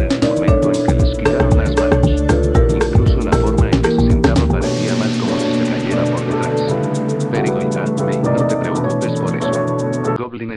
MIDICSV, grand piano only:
0, 0, Header, 1, 2, 480
1, 0, Start_track
1, 0, Key_signature, 2, "minor"
1, 0, Tempo, 517241
1, 445, Time_signature, 4, 2, 24, 8
1, 9434, End_track
2, 0, Start_track
2, 0, Title_t, "Grand piano"
2, 0, Program_c, 0, 0
2, 4275, Note_on_c, 0, 47, 82
2, 4286, Note_on_c, 0, 57, 72
2, 4296, Note_on_c, 0, 62, 78
2, 4306, Note_on_c, 0, 73, 91
2, 4480, Control_c, 0, 64, 127
2, 4760, Note_off_c, 0, 47, 0
2, 4765, Note_off_c, 0, 57, 0
2, 4771, Note_off_c, 0, 62, 0
2, 4776, Note_off_c, 0, 73, 0
2, 4887, Note_on_c, 0, 47, 83
2, 4897, Note_on_c, 0, 57, 77
2, 4908, Note_on_c, 0, 62, 75
2, 4919, Note_on_c, 0, 73, 86
2, 4978, Note_off_c, 0, 47, 0
2, 4984, Note_off_c, 0, 57, 0
2, 4989, Note_off_c, 0, 62, 0
2, 4994, Note_off_c, 0, 73, 0
2, 4994, Note_on_c, 0, 47, 81
2, 5004, Note_on_c, 0, 57, 75
2, 5015, Note_on_c, 0, 62, 71
2, 5026, Note_on_c, 0, 73, 86
2, 5393, Note_off_c, 0, 47, 0
2, 5399, Note_off_c, 0, 57, 0
2, 5404, Note_off_c, 0, 62, 0
2, 5409, Note_off_c, 0, 73, 0
2, 5473, Note_on_c, 0, 47, 78
2, 5485, Note_on_c, 0, 57, 75
2, 5495, Note_on_c, 0, 62, 77
2, 5506, Note_on_c, 0, 74, 90
2, 5772, Note_off_c, 0, 47, 0
2, 5778, Note_off_c, 0, 57, 0
2, 5783, Note_off_c, 0, 62, 0
2, 5788, Note_off_c, 0, 74, 0
2, 5846, Note_on_c, 0, 47, 79
2, 5856, Note_on_c, 0, 57, 72
2, 5867, Note_on_c, 0, 62, 72
2, 5877, Note_on_c, 0, 69, 88
2, 6135, Note_off_c, 0, 47, 0
2, 6140, Note_off_c, 0, 57, 0
2, 6145, Note_off_c, 0, 62, 0
2, 6151, Note_off_c, 0, 69, 0
2, 6194, Note_on_c, 0, 49, 83
2, 6204, Note_on_c, 0, 55, 76
2, 6215, Note_on_c, 0, 64, 76
2, 6218, Control_c, 0, 64, 0
2, 6225, Note_on_c, 0, 71, 94
2, 6389, Control_c, 0, 64, 127
2, 6680, Note_off_c, 0, 49, 0
2, 6685, Note_off_c, 0, 55, 0
2, 6690, Note_off_c, 0, 64, 0
2, 6695, Note_off_c, 0, 71, 0
2, 6804, Note_on_c, 0, 49, 81
2, 6815, Note_on_c, 0, 55, 77
2, 6826, Note_on_c, 0, 64, 74
2, 6836, Note_on_c, 0, 66, 88
2, 6897, Note_off_c, 0, 49, 0
2, 6903, Note_off_c, 0, 55, 0
2, 6908, Note_off_c, 0, 64, 0
2, 6913, Note_off_c, 0, 66, 0
2, 6913, Note_on_c, 0, 49, 83
2, 6924, Note_on_c, 0, 55, 75
2, 6934, Note_on_c, 0, 64, 75
2, 6945, Note_on_c, 0, 71, 89
2, 7313, Note_off_c, 0, 49, 0
2, 7318, Note_off_c, 0, 55, 0
2, 7323, Note_off_c, 0, 64, 0
2, 7329, Note_off_c, 0, 71, 0
2, 7394, Note_on_c, 0, 49, 83
2, 7405, Note_on_c, 0, 55, 78
2, 7415, Note_on_c, 0, 64, 77
2, 7426, Note_on_c, 0, 71, 89
2, 7634, Note_on_c, 0, 48, 83
2, 7640, Note_off_c, 0, 49, 0
2, 7645, Note_off_c, 0, 55, 0
2, 7645, Note_on_c, 0, 58, 80
2, 7650, Note_off_c, 0, 64, 0
2, 7656, Note_off_c, 0, 71, 0
2, 7656, Note_on_c, 0, 63, 79
2, 7657, Control_c, 0, 64, 0
2, 7667, Note_on_c, 0, 74, 94
2, 7745, Note_off_c, 0, 48, 0
2, 7751, Note_off_c, 0, 58, 0
2, 7756, Note_off_c, 0, 63, 0
2, 7762, Note_off_c, 0, 74, 0
2, 7766, Note_on_c, 0, 48, 80
2, 7777, Note_on_c, 0, 58, 75
2, 7787, Note_on_c, 0, 63, 76
2, 7798, Note_on_c, 0, 74, 90
2, 7827, Control_c, 0, 64, 127
2, 8055, Note_off_c, 0, 48, 0
2, 8060, Note_off_c, 0, 58, 0
2, 8066, Note_off_c, 0, 63, 0
2, 8071, Note_off_c, 0, 74, 0
2, 8115, Note_on_c, 0, 47, 82
2, 8125, Note_on_c, 0, 57, 75
2, 8136, Control_c, 0, 64, 0
2, 8136, Note_on_c, 0, 62, 78
2, 8146, Note_on_c, 0, 71, 71
2, 8199, Note_off_c, 0, 71, 0
2, 8204, Note_on_c, 0, 73, 91
2, 8308, Control_c, 0, 64, 127
2, 8600, Note_off_c, 0, 47, 0
2, 8605, Note_off_c, 0, 57, 0
2, 8611, Note_off_c, 0, 62, 0
2, 8645, Note_off_c, 0, 73, 0
2, 8726, Note_on_c, 0, 47, 84
2, 8736, Note_on_c, 0, 57, 79
2, 8747, Note_on_c, 0, 62, 73
2, 8757, Note_on_c, 0, 73, 91
2, 8818, Note_off_c, 0, 47, 0
2, 8823, Note_off_c, 0, 57, 0
2, 8828, Note_off_c, 0, 62, 0
2, 8833, Note_on_c, 0, 47, 81
2, 8834, Note_off_c, 0, 73, 0
2, 8844, Note_on_c, 0, 57, 73
2, 8854, Note_on_c, 0, 62, 78
2, 8865, Note_on_c, 0, 73, 95
2, 9233, Note_off_c, 0, 47, 0
2, 9238, Note_off_c, 0, 57, 0
2, 9243, Note_off_c, 0, 62, 0
2, 9249, Note_off_c, 0, 73, 0
2, 9314, Note_on_c, 0, 47, 81
2, 9325, Note_on_c, 0, 57, 75
2, 9335, Note_on_c, 0, 62, 72
2, 9346, Note_on_c, 0, 69, 95
2, 9434, Note_off_c, 0, 47, 0
2, 9434, Note_off_c, 0, 57, 0
2, 9434, Note_off_c, 0, 62, 0
2, 9434, Note_off_c, 0, 69, 0
2, 9434, End_track
0, 0, End_of_file